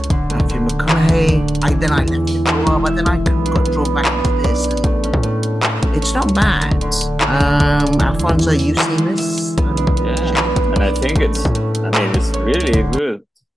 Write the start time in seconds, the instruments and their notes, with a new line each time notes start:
Already playing: harp A3 B3 C#4 C#5
0.04 closed hi-hat
0.10 808-style bass D1, harp D3, kick, closed hi-hat
0.30 808-style bass A1, harp A3, closed hi-hat
0.40 808-style bass D1, kick
0.50 harp D3, closed hi-hat
0.69 closed hi-hat
0.89 808-style bass A1, harp D3, clap, closed hi-hat
0.99 808-style bass D1
1.09 808-style bass D1, harp A3, kick, closed hi-hat
1.28 808-style bass D1, harp D5, kick, closed hi-hat
1.48 closed hi-hat
1.55 closed hi-hat
1.62 closed hi-hat
1.68 808-style bass E1, harp E3, kick, closed hi-hat
1.88 808-style bass E2, harp G#3, closed hi-hat
1.98 808-style bass E2, kick
2.08 harp E3, closed hi-hat
2.27 open hi-hat
2.47 harp E3, clap, closed hi-hat
2.67 808-style bass E1, harp G#3, kick, closed hi-hat
2.86 harp E5, closed hi-hat
3.06 808-style bass E1, kick, closed hi-hat
3.26 808-style bass B1, harp B3, kick, closed hi-hat
3.46 harp D4, closed hi-hat
3.56 808-style bass B1, kick
3.66 harp B3, closed hi-hat
3.85 closed hi-hat
4.05 harp B3, clap, closed hi-hat
4.25 808-style bass A1, harp D4, kick, closed hi-hat
4.44 808-style bass B1, harp D5, kick, closed hi-hat
4.64 closed hi-hat
4.71 808-style bass A1, closed hi-hat
4.77 closed hi-hat
4.84 808-style bass A1, harp A3, kick, closed hi-hat
5.04 harp C#4, closed hi-hat
5.14 808-style bass A2, kick
5.23 harp A3, closed hi-hat
5.43 closed hi-hat
5.63 harp A3, clap, closed hi-hat
5.83 808-style bass A1, harp C#4, kick, closed hi-hat
6.02 harp C#5, closed hi-hat
6.22 808-style bass C#2, closed hi-hat
6.29 closed hi-hat
6.35 closed hi-hat
6.42 808-style bass D1, harp D3, kick, closed hi-hat
6.61 808-style bass A1, harp A3, closed hi-hat
6.71 808-style bass D1, kick
6.81 harp D3, closed hi-hat
7.01 closed hi-hat
7.21 808-style bass A1, harp D3, clap, closed hi-hat
7.31 808-style bass D1
7.40 808-style bass D1, harp A3, kick, closed hi-hat
7.60 808-style bass D1, harp D5, kick, closed hi-hat
7.80 closed hi-hat
7.87 closed hi-hat
7.93 closed hi-hat
8.00 808-style bass E1, harp E3, kick, closed hi-hat
8.19 808-style bass E2, harp G#3, closed hi-hat
8.29 808-style bass E2, kick
8.39 harp E3, closed hi-hat
8.59 open hi-hat
8.79 harp E3, clap, closed hi-hat
8.98 harp G#3, closed hi-hat
9.18 harp E5, closed hi-hat
9.38 closed hi-hat
9.58 808-style bass B1, harp B3, kick, closed hi-hat
9.77 harp D4, closed hi-hat
9.87 808-style bass B1, kick
9.97 harp B3, closed hi-hat
10.17 closed hi-hat
10.36 harp B3, clap, closed hi-hat
10.56 808-style bass A1, harp D4, kick, closed hi-hat
10.76 808-style bass B1, harp D5, kick, closed hi-hat
10.96 closed hi-hat
11.02 808-style bass A1, closed hi-hat
11.09 closed hi-hat
11.16 808-style bass A1, harp A3, kick, closed hi-hat
11.35 harp C#4, closed hi-hat
11.45 808-style bass A2, kick
11.55 harp A3, closed hi-hat
11.75 closed hi-hat
11.94 harp A3, clap, closed hi-hat
12.14 808-style bass A1, harp C#4, kick, closed hi-hat
12.34 harp C#5, closed hi-hat
12.54 808-style bass C#2, closed hi-hat
12.60 closed hi-hat
12.67 closed hi-hat
12.73 808-style bass D1, harp D3, kick, closed hi-hat, riser
12.93 808-style bass A1, harp A3, closed hi-hat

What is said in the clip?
Matthew McConaughey. I then I left it for a while but then I got drawn back into this and it's not bad. Um, Alfonso, you've seen this, and Yeah, Jane? and I think it's. I mean, it's really good,